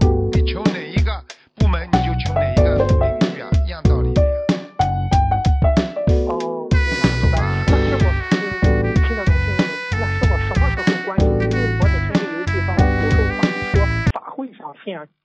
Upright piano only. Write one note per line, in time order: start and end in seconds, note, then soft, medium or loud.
0.01 0.93 A3 medium
0.01 0.94 B3 soft
0.01 0.94 F#4 medium
0.01 0.09 G4 medium
1.93 2.37 F#5 medium
2.36 2.58 E5 medium
2.57 3.49 A3 medium
2.57 3.49 B3 soft
2.57 3.49 F#4 medium
2.57 2.79 D5 loud
2.80 3.01 C5 medium
3.01 3.60 E5 medium
3.84 4.13 A3 soft
3.84 4.13 B3 soft
3.84 4.14 F#4 medium
4.17 4.82 D5 medium
4.79 5.10 F#5 loud
5.11 5.32 G5 medium
5.31 5.64 F#5 medium
5.64 5.97 E5 medium
5.96 6.26 D5 medium
6.08 7.64 A3 medium
6.08 7.64 B3 soft
6.08 7.64 F#4 medium
7.66 7.92 G3 medium
7.66 7.92 B3 medium
7.66 7.93 D4 medium
7.66 7.93 F#4 medium
7.66 7.93 A4 medium
8.62 8.87 G3 medium
8.62 8.88 B3 medium
8.62 8.88 D4 medium
8.62 8.89 F#4 medium
8.62 8.89 A4 medium
11.17 11.66 G3 medium
11.17 11.66 B3 medium
11.17 11.66 D4 medium
11.17 11.67 F#4 medium
11.17 11.67 A4 medium
12.77 13.68 G3 medium
12.77 13.69 B3 medium
12.77 13.69 D4 medium
12.77 13.70 B4 medium
12.77 13.70 F#5 medium